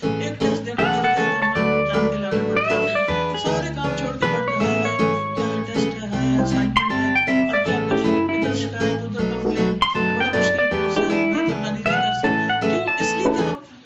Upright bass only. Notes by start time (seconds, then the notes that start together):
0.04 A1
0.41 A1
0.79 B1
1.17 C#2
1.55 D2
2.32 A1
3.08 E2
3.46 D2
3.84 C#2
4.22 B1
4.61 A1
4.99 G#1
5.37 A1
5.75 B1
6.13 C2
6.89 G1
7.66 A1
8.04 F#1
8.42 G#1
8.80 A1
9.18 B1
9.95 F#1
10.71 E2
11.47 C#2
11.85 B1
12.23 A1
13.00 E2